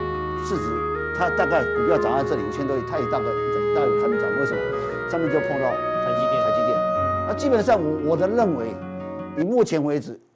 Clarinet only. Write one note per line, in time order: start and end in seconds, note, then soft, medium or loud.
0.00 0.56 F#4 medium
0.55 0.97 G#4 medium
0.95 1.77 A#4 medium
1.75 1.98 G#4 medium
1.97 2.17 F4 medium
2.16 2.97 F#4 medium
2.96 4.13 G#4 medium
4.12 4.52 A#4 medium
4.52 4.71 B4 medium
4.73 4.91 G#4 medium
4.90 5.13 A#4 medium
5.12 5.29 B4 medium
5.28 5.72 C#5 medium
5.70 7.75 D#5 medium
9.37 9.42 C#5 medium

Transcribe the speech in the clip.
市值它大概股票涨到这里五千多亿，它也大概大概看涨，为什么？嗯，上面就碰到台积电，台积电的，嗯，那基本上我我的认为，以目前为止。